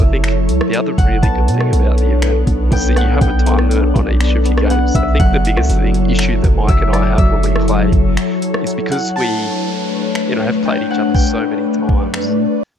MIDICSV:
0, 0, Header, 1, 7, 480
1, 0, Start_track
1, 0, Key_signature, 2, "minor"
1, 0, Tempo, 495868
1, 1191, Time_signature, 4, 2, 24, 8
1, 12231, End_track
2, 0, Start_track
2, 0, Title_t, "Harp"
2, 0, Program_c, 0, 46
2, 0, Note_on_c, 0, 74, 84
2, 0, Note_on_c, 0, 76, 106
2, 820, Note_off_c, 0, 74, 0
2, 937, Note_off_c, 0, 76, 0
2, 947, Note_on_c, 0, 78, 80
2, 1185, Note_on_c, 0, 81, 103
2, 2504, Note_off_c, 0, 78, 0
2, 2588, Note_off_c, 0, 81, 0
2, 2638, Note_on_c, 0, 79, 82
2, 2879, Note_on_c, 0, 78, 84
2, 2937, Note_off_c, 0, 79, 0
2, 3106, Note_on_c, 0, 79, 102
2, 3164, Note_off_c, 0, 78, 0
2, 4556, Note_on_c, 0, 78, 88
2, 4615, Note_off_c, 0, 79, 0
2, 4791, Note_on_c, 0, 76, 75
2, 5024, Note_off_c, 0, 78, 0
2, 5028, Note_on_c, 0, 78, 115
2, 6459, Note_off_c, 0, 76, 0
2, 6472, Note_on_c, 0, 76, 82
2, 6585, Note_off_c, 0, 78, 0
2, 6712, Note_on_c, 0, 74, 86
2, 6948, Note_off_c, 0, 76, 0
2, 6952, Note_on_c, 0, 76, 104
2, 8499, Note_off_c, 0, 74, 0
2, 8620, Note_off_c, 0, 76, 0
2, 8628, Note_on_c, 0, 78, 77
2, 8865, Note_on_c, 0, 81, 96
2, 10184, Note_off_c, 0, 78, 0
2, 10267, Note_off_c, 0, 81, 0
2, 10315, Note_on_c, 0, 79, 74
2, 10557, Note_on_c, 0, 78, 81
2, 10615, Note_off_c, 0, 79, 0
2, 10787, Note_on_c, 0, 79, 92
2, 10845, Note_off_c, 0, 78, 0
2, 12231, Note_off_c, 0, 79, 0
2, 12231, End_track
3, 0, Start_track
3, 0, Title_t, "Ambient pad"
3, 0, Program_c, 1, 92
3, 0, Note_on_c, 1, 54, 83
3, 0, Note_on_c, 1, 64, 75
3, 0, Note_on_c, 1, 69, 78
3, 0, Note_on_c, 1, 73, 94
3, 1152, Note_off_c, 1, 54, 0
3, 1152, Note_off_c, 1, 64, 0
3, 1188, Note_on_c, 1, 59, 86
3, 1188, Note_on_c, 1, 62, 77
3, 3072, Note_off_c, 1, 73, 0
3, 3111, Note_on_c, 1, 74, 98
3, 4991, Note_off_c, 1, 59, 0
3, 4991, Note_off_c, 1, 62, 0
3, 4991, Note_off_c, 1, 69, 0
3, 5012, Note_off_c, 1, 74, 0
3, 5031, Note_on_c, 1, 54, 85
3, 5031, Note_on_c, 1, 64, 77
3, 5031, Note_on_c, 1, 69, 77
3, 5031, Note_on_c, 1, 73, 91
3, 8832, Note_off_c, 1, 54, 0
3, 8832, Note_off_c, 1, 64, 0
3, 8832, Note_off_c, 1, 69, 0
3, 8832, Note_off_c, 1, 73, 0
3, 8869, Note_on_c, 1, 62, 76
3, 8869, Note_on_c, 1, 73, 89
3, 8870, Note_on_c, 1, 57, 80
3, 8871, Note_on_c, 1, 71, 75
3, 10771, Note_off_c, 1, 73, 0
3, 10791, Note_on_c, 1, 74, 91
3, 12231, Note_off_c, 1, 57, 0
3, 12231, Note_off_c, 1, 62, 0
3, 12231, Note_off_c, 1, 71, 0
3, 12231, Note_off_c, 1, 74, 0
3, 12231, End_track
4, 0, Start_track
4, 0, Title_t, "Synth keys"
4, 0, Program_c, 2, 88
4, 1192, Note_on_c, 2, 59, 91
4, 1662, Note_off_c, 2, 59, 0
4, 1674, Note_on_c, 2, 59, 74
4, 2140, Note_off_c, 2, 59, 0
4, 2152, Note_on_c, 2, 59, 70
4, 2381, Note_off_c, 2, 59, 0
4, 2393, Note_on_c, 2, 59, 75
4, 2617, Note_off_c, 2, 59, 0
4, 2629, Note_on_c, 2, 59, 93
4, 2857, Note_off_c, 2, 59, 0
4, 2869, Note_on_c, 2, 59, 73
4, 3095, Note_off_c, 2, 59, 0
4, 3106, Note_on_c, 2, 59, 96
4, 3585, Note_off_c, 2, 59, 0
4, 3596, Note_on_c, 2, 59, 78
4, 4058, Note_off_c, 2, 59, 0
4, 4069, Note_on_c, 2, 59, 73
4, 4298, Note_off_c, 2, 59, 0
4, 4310, Note_on_c, 2, 59, 72
4, 4537, Note_off_c, 2, 59, 0
4, 4549, Note_on_c, 2, 59, 93
4, 4782, Note_off_c, 2, 59, 0
4, 4793, Note_on_c, 2, 59, 78
4, 5032, Note_off_c, 2, 59, 0
4, 5034, Note_on_c, 2, 54, 93
4, 5500, Note_off_c, 2, 54, 0
4, 5512, Note_on_c, 2, 54, 82
4, 5986, Note_off_c, 2, 54, 0
4, 5998, Note_on_c, 2, 54, 73
4, 6218, Note_off_c, 2, 54, 0
4, 6230, Note_on_c, 2, 54, 72
4, 6460, Note_off_c, 2, 54, 0
4, 6471, Note_on_c, 2, 54, 91
4, 6699, Note_off_c, 2, 54, 0
4, 6711, Note_on_c, 2, 54, 78
4, 6941, Note_off_c, 2, 54, 0
4, 6953, Note_on_c, 2, 54, 100
4, 7419, Note_off_c, 2, 54, 0
4, 7430, Note_on_c, 2, 54, 75
4, 7895, Note_off_c, 2, 54, 0
4, 7907, Note_on_c, 2, 54, 75
4, 8137, Note_off_c, 2, 54, 0
4, 8149, Note_on_c, 2, 54, 68
4, 8379, Note_off_c, 2, 54, 0
4, 8391, Note_on_c, 2, 54, 86
4, 8621, Note_off_c, 2, 54, 0
4, 8632, Note_on_c, 2, 54, 72
4, 8871, Note_off_c, 2, 54, 0
4, 12231, End_track
5, 0, Start_track
5, 0, Title_t, "808-style bass"
5, 0, Program_c, 3, 38
5, 0, Note_on_c, 3, 30, 106
5, 472, Note_on_c, 3, 37, 97
5, 486, Note_off_c, 3, 30, 0
5, 585, Note_off_c, 3, 37, 0
5, 950, Note_on_c, 3, 30, 102
5, 1180, Note_off_c, 3, 30, 0
5, 1191, Note_on_c, 3, 35, 109
5, 1431, Note_on_c, 3, 47, 103
5, 1446, Note_off_c, 3, 35, 0
5, 1659, Note_off_c, 3, 47, 0
5, 1672, Note_on_c, 3, 35, 113
5, 2363, Note_off_c, 3, 35, 0
5, 2393, Note_on_c, 3, 35, 101
5, 2622, Note_off_c, 3, 35, 0
5, 2630, Note_on_c, 3, 35, 107
5, 3091, Note_off_c, 3, 35, 0
5, 3110, Note_on_c, 3, 35, 112
5, 3802, Note_off_c, 3, 35, 0
5, 3830, Note_on_c, 3, 35, 112
5, 4752, Note_off_c, 3, 35, 0
5, 4790, Note_on_c, 3, 35, 108
5, 5021, Note_off_c, 3, 35, 0
5, 5031, Note_on_c, 3, 30, 109
5, 5390, Note_on_c, 3, 37, 105
5, 5405, Note_off_c, 3, 30, 0
5, 5505, Note_off_c, 3, 37, 0
5, 5511, Note_on_c, 3, 30, 111
5, 6202, Note_off_c, 3, 30, 0
5, 6233, Note_on_c, 3, 30, 105
5, 6462, Note_off_c, 3, 30, 0
5, 6470, Note_on_c, 3, 30, 111
5, 6931, Note_off_c, 3, 30, 0
5, 6951, Note_on_c, 3, 30, 112
5, 7642, Note_off_c, 3, 30, 0
5, 7671, Note_on_c, 3, 30, 112
5, 7911, Note_off_c, 3, 30, 0
5, 12231, End_track
6, 0, Start_track
6, 0, Title_t, "Downlifter"
6, 0, Program_c, 4, 103
6, 8871, Note_on_c, 4, 60, 81
6, 12231, Note_off_c, 4, 60, 0
6, 12231, End_track
7, 0, Start_track
7, 0, Title_t, "Drums"
7, 230, Note_on_c, 9, 26, 106
7, 231, Note_on_c, 9, 42, 79
7, 327, Note_off_c, 9, 26, 0
7, 328, Note_off_c, 9, 42, 0
7, 473, Note_on_c, 9, 42, 66
7, 569, Note_off_c, 9, 42, 0
7, 590, Note_on_c, 9, 37, 100
7, 687, Note_off_c, 9, 37, 0
7, 711, Note_on_c, 9, 42, 76
7, 808, Note_off_c, 9, 42, 0
7, 950, Note_on_c, 9, 36, 95
7, 954, Note_on_c, 9, 42, 72
7, 1047, Note_off_c, 9, 36, 0
7, 1051, Note_off_c, 9, 42, 0
7, 1191, Note_on_c, 9, 36, 126
7, 1192, Note_on_c, 9, 42, 78
7, 1288, Note_off_c, 9, 36, 0
7, 1289, Note_off_c, 9, 42, 0
7, 1435, Note_on_c, 9, 42, 80
7, 1531, Note_off_c, 9, 42, 0
7, 1554, Note_on_c, 9, 37, 93
7, 1651, Note_off_c, 9, 37, 0
7, 1674, Note_on_c, 9, 42, 77
7, 1771, Note_off_c, 9, 42, 0
7, 1915, Note_on_c, 9, 42, 55
7, 2012, Note_off_c, 9, 42, 0
7, 2151, Note_on_c, 9, 26, 104
7, 2152, Note_on_c, 9, 42, 79
7, 2248, Note_off_c, 9, 26, 0
7, 2249, Note_off_c, 9, 42, 0
7, 2393, Note_on_c, 9, 36, 103
7, 2393, Note_on_c, 9, 42, 67
7, 2489, Note_off_c, 9, 36, 0
7, 2490, Note_off_c, 9, 42, 0
7, 2630, Note_on_c, 9, 36, 86
7, 2631, Note_on_c, 9, 42, 75
7, 2727, Note_off_c, 9, 36, 0
7, 2728, Note_off_c, 9, 42, 0
7, 2869, Note_on_c, 9, 37, 88
7, 2873, Note_on_c, 9, 42, 76
7, 2965, Note_off_c, 9, 37, 0
7, 2969, Note_off_c, 9, 42, 0
7, 3111, Note_on_c, 9, 36, 124
7, 3111, Note_on_c, 9, 42, 81
7, 3208, Note_off_c, 9, 36, 0
7, 3208, Note_off_c, 9, 42, 0
7, 3353, Note_on_c, 9, 42, 79
7, 3450, Note_off_c, 9, 42, 0
7, 3472, Note_on_c, 9, 37, 90
7, 3568, Note_off_c, 9, 37, 0
7, 3592, Note_on_c, 9, 42, 75
7, 3689, Note_off_c, 9, 42, 0
7, 3830, Note_on_c, 9, 36, 90
7, 3834, Note_on_c, 9, 42, 56
7, 3927, Note_off_c, 9, 36, 0
7, 3931, Note_off_c, 9, 42, 0
7, 4071, Note_on_c, 9, 26, 107
7, 4071, Note_on_c, 9, 42, 78
7, 4168, Note_off_c, 9, 26, 0
7, 4168, Note_off_c, 9, 42, 0
7, 4313, Note_on_c, 9, 42, 66
7, 4410, Note_off_c, 9, 42, 0
7, 4429, Note_on_c, 9, 37, 104
7, 4526, Note_off_c, 9, 37, 0
7, 4551, Note_on_c, 9, 42, 76
7, 4648, Note_off_c, 9, 42, 0
7, 4790, Note_on_c, 9, 36, 98
7, 4793, Note_on_c, 9, 42, 76
7, 4887, Note_off_c, 9, 36, 0
7, 4890, Note_off_c, 9, 42, 0
7, 5031, Note_on_c, 9, 36, 122
7, 5031, Note_on_c, 9, 42, 83
7, 5128, Note_off_c, 9, 36, 0
7, 5128, Note_off_c, 9, 42, 0
7, 5274, Note_on_c, 9, 42, 80
7, 5371, Note_off_c, 9, 42, 0
7, 5394, Note_on_c, 9, 37, 94
7, 5491, Note_off_c, 9, 37, 0
7, 5513, Note_on_c, 9, 42, 76
7, 5610, Note_off_c, 9, 42, 0
7, 5753, Note_on_c, 9, 42, 53
7, 5850, Note_off_c, 9, 42, 0
7, 5989, Note_on_c, 9, 26, 108
7, 5990, Note_on_c, 9, 42, 80
7, 6086, Note_off_c, 9, 26, 0
7, 6087, Note_off_c, 9, 42, 0
7, 6233, Note_on_c, 9, 36, 105
7, 6233, Note_on_c, 9, 42, 65
7, 6330, Note_off_c, 9, 36, 0
7, 6330, Note_off_c, 9, 42, 0
7, 6471, Note_on_c, 9, 36, 91
7, 6471, Note_on_c, 9, 42, 75
7, 6567, Note_off_c, 9, 36, 0
7, 6568, Note_off_c, 9, 42, 0
7, 6710, Note_on_c, 9, 37, 89
7, 6714, Note_on_c, 9, 42, 74
7, 6807, Note_off_c, 9, 37, 0
7, 6811, Note_off_c, 9, 42, 0
7, 6952, Note_on_c, 9, 36, 126
7, 6952, Note_on_c, 9, 42, 79
7, 7048, Note_off_c, 9, 36, 0
7, 7049, Note_off_c, 9, 42, 0
7, 7196, Note_on_c, 9, 42, 80
7, 7292, Note_off_c, 9, 42, 0
7, 7314, Note_on_c, 9, 37, 96
7, 7411, Note_off_c, 9, 37, 0
7, 7434, Note_on_c, 9, 42, 76
7, 7530, Note_off_c, 9, 42, 0
7, 7670, Note_on_c, 9, 36, 93
7, 7674, Note_on_c, 9, 42, 54
7, 7767, Note_off_c, 9, 36, 0
7, 7771, Note_off_c, 9, 42, 0
7, 7911, Note_on_c, 9, 26, 108
7, 7911, Note_on_c, 9, 42, 80
7, 8007, Note_off_c, 9, 26, 0
7, 8008, Note_off_c, 9, 42, 0
7, 8152, Note_on_c, 9, 42, 68
7, 8249, Note_off_c, 9, 42, 0
7, 8269, Note_on_c, 9, 37, 101
7, 8366, Note_off_c, 9, 37, 0
7, 8390, Note_on_c, 9, 42, 74
7, 8486, Note_off_c, 9, 42, 0
7, 8632, Note_on_c, 9, 42, 73
7, 8729, Note_off_c, 9, 42, 0
7, 9828, Note_on_c, 9, 26, 100
7, 9924, Note_off_c, 9, 26, 0
7, 10789, Note_on_c, 9, 36, 112
7, 10886, Note_off_c, 9, 36, 0
7, 11509, Note_on_c, 9, 36, 92
7, 11606, Note_off_c, 9, 36, 0
7, 11749, Note_on_c, 9, 26, 102
7, 11846, Note_off_c, 9, 26, 0
7, 12231, End_track
0, 0, End_of_file